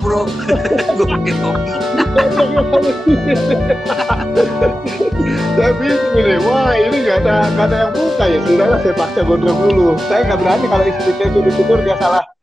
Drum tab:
SD |--o---o---o---o-|-oo---o---o---oo|--o---o---o-o-o-|--o---o---o-o-oo|
BD |o---o---o---o---|o---o---o---o---|o---o---o---o---|o---o---o---o---|

SD |--o---o---oo--o-|-ooo--o---o---oo|
BD |o---o---o---o---|o---o---o---o---|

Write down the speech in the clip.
bro. Gue pakai topi. Saya bingung ini. Wah ini nggak ada nggak ada yang buka ya. Sudahlah saya paksa gondrong dulu. Saya nggak berani kalau istri saya sudah cukur dia salah